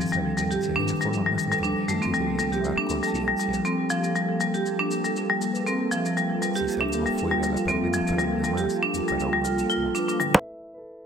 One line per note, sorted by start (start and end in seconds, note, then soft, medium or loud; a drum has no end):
0.00 2.10 G2 medium
0.00 2.10 D#3 medium
0.00 10.16 F3 medium
0.00 10.16 A4 medium
0.00 shaker medium
0.12 0.19 G3 medium
0.12 shaker soft
0.37 0.44 G3 medium
0.37 shaker medium
0.51 0.61 G4 medium
0.51 shaker soft
0.63 shaker soft
0.76 0.86 D4 loud
0.88 shaker medium
1.01 1.12 G3 medium
1.01 shaker medium
1.13 shaker soft
1.26 1.37 G3 medium
1.38 1.50 G3 medium
1.38 shaker loud
1.51 1.62 G3 medium
1.51 shaker soft
1.63 1.75 D4 medium
1.63 shaker soft
1.88 1.96 A3 medium
1.88 shaker medium
2.02 2.13 C4 medium
2.02 shaker medium
2.13 2.21 G3 medium
2.13 10.16 A#3 medium
2.13 6.13 G4 medium
2.13 shaker soft
2.39 2.46 G3 medium
2.39 shaker medium
2.52 2.63 G4 medium
2.52 shaker soft
2.64 shaker soft
2.77 2.88 D4 loud
2.90 shaker medium
3.03 3.14 G3 medium
3.03 shaker medium
3.15 shaker soft
3.28 3.38 G3 medium
3.40 3.47 G3 medium
3.40 shaker medium
3.54 shaker soft
3.65 3.72 C4 medium
3.65 shaker soft
3.90 4.02 F3 medium
3.90 shaker medium
4.04 shaker medium
4.15 4.23 G3 medium
4.15 shaker soft
4.40 4.48 G3 medium
4.40 shaker medium
4.54 4.65 G4 medium
4.54 shaker soft
4.66 shaker soft
4.79 4.90 D4 loud
4.91 shaker medium
5.05 5.16 G3 medium
5.05 shaker soft
5.16 shaker soft
5.30 5.40 G3 loud
5.41 5.49 G3 medium
5.41 shaker medium
5.55 shaker soft
5.67 5.74 C4 medium
5.67 shaker soft
5.92 6.04 F3 medium
5.92 shaker medium
6.06 shaker soft
6.17 6.24 G3 medium
6.17 10.16 F4 medium
6.17 shaker soft
6.42 6.49 G3 medium
6.42 shaker medium
6.55 6.66 G4 medium
6.55 shaker soft
6.68 shaker soft
6.81 6.91 D4 loud
6.93 shaker medium
7.06 7.17 G3 medium
7.06 shaker soft
7.18 shaker soft
7.31 7.42 G3 medium
7.43 7.50 G3 medium
7.43 shaker medium
7.57 shaker soft
7.68 7.75 C4 medium
7.68 shaker soft
7.93 8.06 F3 loud
7.93 shaker medium
8.07 shaker soft
8.19 8.26 G3 medium
8.19 shaker soft
8.44 8.51 G3 medium
8.44 shaker medium
8.57 8.68 G4 medium
8.57 shaker soft
8.69 shaker soft
8.83 8.93 D4 medium
8.94 shaker medium
9.08 9.19 G3 medium
9.08 shaker soft
9.20 shaker soft
9.33 9.43 G3 medium
9.45 9.57 F4 medium
9.45 shaker medium
9.59 shaker soft
9.70 9.83 F4 loud
9.70 shaker soft
9.95 10.07 D4 medium
9.95 shaker medium
10.08 10.19 D4 medium
10.08 shaker soft
10.20 10.39 G1 loud
10.20 10.39 D#3 medium
10.20 10.39 F3 medium
10.20 10.27 G3 medium
10.20 10.39 A4 medium
10.20 mid tom soft
10.20 riser medium
10.20 shaker soft
10.34 low bongo medium